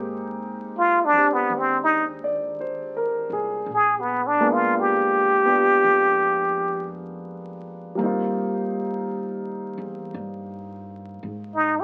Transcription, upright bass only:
Already playing: G#1
1.13 D#2
1.50 D#2
3.30 C2
3.66 A#1
5.84 F2
7.99 D#2
9.78 E2
10.14 G2
11.23 G#2

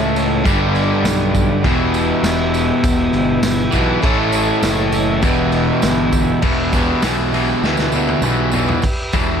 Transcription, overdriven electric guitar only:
Already playing: A2 E3 A3
0.44 G2 D3
0.48 G3
1.64 E2 B2 E3
3.71 E2 B2 E3
4.02 A2 E3 A3
5.22 E2 B2 E3
6.42 E2 B2 E3
6.74 E2 B2 E3
7.04 E2 B2 E3
7.33 E2 B2 E3
7.64 E2 B2 E3
7.95 E2 B2 E3
8.23 E2 B2 E3
8.53 E2 B2 E3
9.14 E2 B2 E3

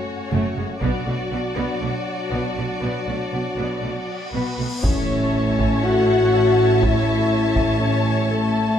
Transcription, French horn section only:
Already playing: A3 C#4
0.80 F#3 D4
4.33 B3
4.83 C#4
5.84 F#4
6.83 E4
7.80 C#4
8.31 A3

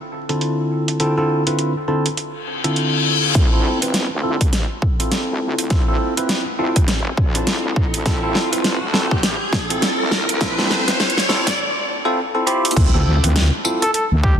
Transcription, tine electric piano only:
0.29 D3 C4 E4 F4 A4
1.00 D3 C4 E4 F4 A4
1.17 D3 C4 E4 F4 A4
1.47 D3 C4 E4 F4 B4
1.88 D3 C4 E4 F4 A4
2.64 D3 C4 E4 F4 A4
3.35 C4 E4 F4 A4
3.53 C4 E4 F4 A4
3.82 C4 E4 F4 B4
4.23 C4 E4 F4 A4
5.00 C4 E4 F4 A4
5.70 C4 E4 F4 A4
5.88 C4 E4 F4 A4
6.17 C4 E4 F4 B4
6.59 C4 E4 F4 A4
7.35 C4 E4 F4 A4
8.05 C4 E4 F4 A4
8.23 C4 E4 F4 A4
8.52 C4 E4 F4 B4
8.93 C4 E4 F4 A4
9.70 C4 E4 F4 A4
10.41 C4 E4 F4 A4
10.58 C4 E4 F4 A4
10.88 C4 E4 F4 B4
11.29 C4 E4 F4 A4
12.05 C4 E4 F4 A4
12.35 C4 E4 F4 A4
12.47 C4 E4 F4 G4
12.76 C4 E4 F4 A4
12.94 C4 E4 F4 A4
13.23 C4 E4 F4 B4
13.65 C4 E4 F4 A4

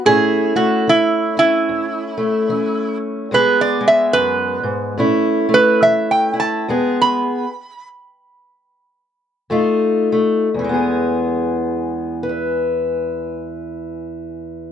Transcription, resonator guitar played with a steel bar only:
0.06 G#4
0.56 F#4
0.89 E4
1.39 E4
3.34 B4
3.61 D5
3.88 E5
4.13 B4
5.54 B4
5.83 E5
6.11 G5
6.40 A5
7.02 B5

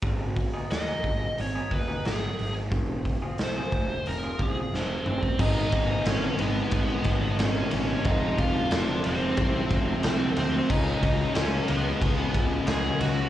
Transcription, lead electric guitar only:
0.71 D#5
1.41 C#5
1.73 B4
2.07 G#4
3.43 C5
4.07 A#4
4.42 G#4
4.75 C4 C5
5.08 C4 C5
5.40 D#4 D#5
5.75 D#4 D#5
6.07 C#4 C#5
6.40 B3 B4
7.39 C#4 C#5
7.71 C#4 C#5
8.06 D#4 D#5
8.39 F4 F5
8.72 D4 D5
9.06 C4 C5
10.04 C4 C5
10.39 C4 C5
10.71 D#4 D#5
11.03 D#4 D#5
11.34 C#4 C#5
11.68 B3 B4
12.69 G#4 G#5
13.00 F#4 F#5

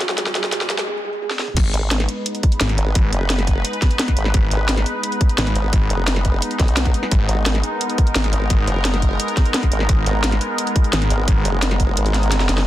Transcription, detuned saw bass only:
0.01 G#1
0.18 G#1
0.35 F#1
1.57 G#1
2.61 G#1
2.95 G#1
4.34 G#1
5.38 G#1
5.73 G#1
7.12 G#1
8.16 G#1
8.50 G#1
9.89 G#1
10.93 G#1
11.28 G#1

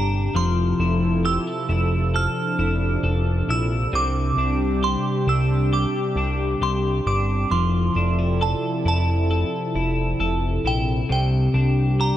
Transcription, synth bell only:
Already playing: A#5
0.36 C6
1.25 E6
2.16 F6
3.50 E6
3.95 D6
4.84 C6
5.29 E6
5.73 D6
6.63 C6
7.07 D6
7.51 C6
8.42 A5
8.88 A5
10.67 G5
11.12 G5
12.01 A#5

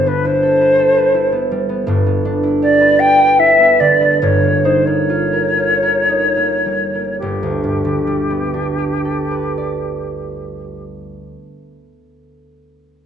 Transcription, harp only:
Already playing: G1 G2 B3 E4 G4 A4 B4
0.06 D4
0.25 E4
0.43 A4
0.61 B4
0.79 A4
0.97 B4
1.14 E4
1.32 B3
1.51 G3
1.69 B3
1.87 G1 G2
2.06 B3
2.25 D4
2.43 E4
2.62 G4
2.81 B4
2.99 G4
3.18 B4
3.39 E4
3.59 B3
3.80 D3
4.01 B3
4.22 G1 G2
4.44 A#3
4.65 D#4
4.87 A#3
5.10 F4
5.33 A#4
5.57 F4
5.83 A#4
6.09 D#4
6.37 A#3
6.66 G3
6.95 A#3
7.22 G1
7.43 D2
7.64 G2
7.85 D3
8.07 G3
8.30 B3
8.54 D4
8.78 G4
9.05 A4
9.31 B4
9.58 D5

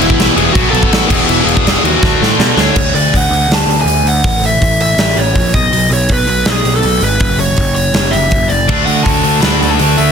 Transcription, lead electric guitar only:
0.00 E4
0.36 G#4
0.53 F#4
0.70 A4
1.08 G#4
1.24 E4
1.44 G#4
1.85 F#4
2.60 C#5
2.95 D5
3.17 F#5
3.54 A5
3.81 G#5
4.08 F#5
4.46 E5
4.82 E5
5.18 C#5
5.54 D#5
5.93 C#5
6.13 B4
6.47 G#4
6.76 A4
7.03 B4
7.40 C#5
7.75 C#5
8.11 E5
8.49 D5
8.85 F#5
9.03 A5
9.41 B5
9.70 A5
9.97 E5

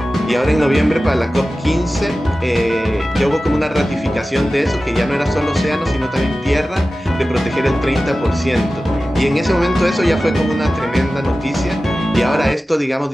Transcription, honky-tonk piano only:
0.14 B4 D#5 F#5
0.28 B4 D#5 G#5
0.44 B4 D#5 F#5
0.60 B4 D#5 F#5
0.74 B4 D#5 F#5
0.90 B4 D#5 F#5
1.06 B4 E5 G#5
1.20 B4 E5 G#5
1.35 B4 E5 G#5
1.50 B4 E5 G#5
1.65 B4 E5 B5
1.80 B4 E5 B5
1.95 B4 E5 G#5
2.10 B4 E5 B5
2.25 B4 E5 G#5
2.40 B4 E5 B5
2.55 B4 E5 B5
2.69 B4 E5 B5
2.84 B4 E5 B5
3.00 B4 E5 G#5
3.15 B4 E5 G#5
3.30 B4 E5 G#5
3.45 C#5 E5 A5
3.60 C#5 E5 A5
3.75 C#5 E5 F#5
3.90 C#5 E5 G#5
4.05 C#5 E5 B5
4.20 C#5 E5 F#5
4.35 C#5 E5 A5
4.50 C#5 E5 F#5
4.66 D#5 F#5 B5
4.81 D#5 F#5 B5
4.95 D#5 F#5 A5
5.11 D#5 F#5 C#6
5.25 D#5 F#5 A5
5.40 D#5 F#5 B5
5.55 D#5 F#5 B5
5.70 D#5 F#5 B5
5.85 D#5 F#5 B5
6.00 D#5 F#5 B5
6.15 D#5 F#5 B5
6.31 D#5 F#5 B5
6.45 D#5 F#5 B5
6.60 D#5 F#5 B5
6.76 D#5 F#5 B5
6.91 D#5 F#5 B5
7.06 E5 G#5 B5
7.21 E5 G#5 B5
7.36 E5 G#5 C#6
7.51 E5 G#5 B5
7.65 E5 G#5 B5
7.80 E5 G#5 B5
7.95 E5 G#5 B5
8.09 E5 G#5 B5
8.24 E5 G#5 B5
8.39 E5 G#5 C#6
8.54 E5 G#5 B5
8.70 E5 G#5 C#6
8.85 E5 G#5 B5
9.00 E5 G#5 C#6
9.14 E5 G#5 B5
9.30 E5 G#5 C#6
9.45 D#5 F#5 B5
9.60 D#5 F#5 G#5
9.76 D#5 F#5 B5
9.90 D#5 F#5 A5
10.05 D#5 F#5 G#5
10.19 D#5 F#5 A5
10.34 D#5 F#5 G#5
10.49 D#5 F#5 C#6
10.64 E5 G#5 B5
10.80 E5 G#5 C#6
10.95 E5 G#5 B5
11.09 E5 G#5 C#6
11.24 E5 G#5 B5
11.39 E5 G#5 B5
11.54 E5 G#5 B5
11.69 E5 G#5 B5
11.85 C#5 E5 A5
11.99 C#5 E5 A5
12.14 C#5 E5 B5
12.29 C#5 E5 A5
12.44 C#5 E5 A5

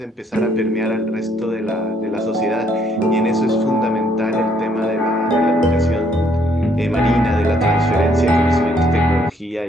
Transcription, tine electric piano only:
0.33 A3 E4 F#4
0.38 C#5
2.97 A3 E4 F#4
3.02 A4
5.28 B3 E4 G#4
5.34 D5
7.92 B3 E4 G4
7.97 D5
8.02 G#4

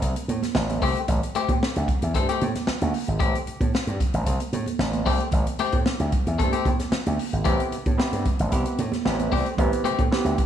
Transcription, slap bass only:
0.02 C2
0.28 A2
0.55 A1
0.82 C2
1.08 A1
1.35 muted slap bass stroke
1.49 A2
1.76 D2
2.02 E2
2.14 G2
2.42 A2
2.68 muted slap bass stroke
2.82 D2
3.08 G#1
3.21 A1
3.48 muted slap bass stroke
3.60 A2
3.87 G2
4.14 A1
4.26 C2
4.53 A2
4.79 A1
5.06 C2
5.33 A1
5.60 muted slap bass stroke
5.73 A2
6.00 D2
6.27 E2
6.39 G2
6.66 A2
6.92 muted slap bass stroke
7.06 D2
7.33 G#1
7.46 A1
7.72 muted slap bass stroke
7.86 A2
8.13 G2
8.40 A1
8.52 C2
8.79 A2
9.05 A1
9.32 C2
9.58 A1
9.85 muted slap bass stroke
9.98 A2
10.25 D2

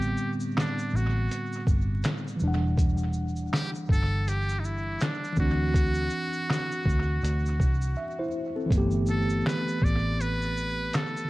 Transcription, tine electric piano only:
Already playing: A2 D3 G3 B3 C4
2.36 E3 F#3
2.44 G3 D4 F#5
5.33 E3 C4
5.40 D4 F#4
7.97 E5
8.19 E4 C5
8.56 C4 A4
8.66 E3 A3
8.74 B3
8.78 G4
11.25 D3

